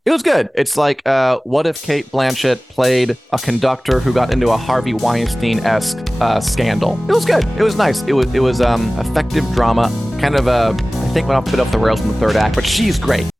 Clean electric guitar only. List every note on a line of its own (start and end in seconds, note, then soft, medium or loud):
3.91 5.27 E2 medium
4.20 5.54 B2 medium
4.46 4.99 E3 medium
4.73 5.52 G#3 medium
5.00 6.35 E3 medium
5.26 5.80 B3 medium
5.53 6.87 G#3 medium
5.80 7.42 B3 medium
6.07 7.42 E2 medium
6.34 7.69 B2 medium
6.61 7.14 E3 medium
6.88 7.68 G#3 medium
7.15 8.23 E3 medium
7.42 7.96 B3 medium
7.69 8.23 G#3 medium
7.97 9.05 B3 medium
8.23 9.58 B2 medium
8.50 8.77 F#3 medium
8.78 9.31 F#3 medium
9.05 9.85 B3 medium
9.31 10.65 F#3 medium
9.59 10.11 D#4 medium
9.85 11.18 B3 medium
10.12 11.47 D#4 medium
10.39 11.74 B2 medium
10.66 10.91 F#3 medium
10.92 11.45 F#3 medium
11.19 11.99 B3 medium
11.46 12.54 F#3 medium
11.73 12.26 D#4 medium
12.00 12.54 B3 medium
12.27 12.54 D#4 medium
12.54 13.30 E2 medium
13.07 13.30 G#3 medium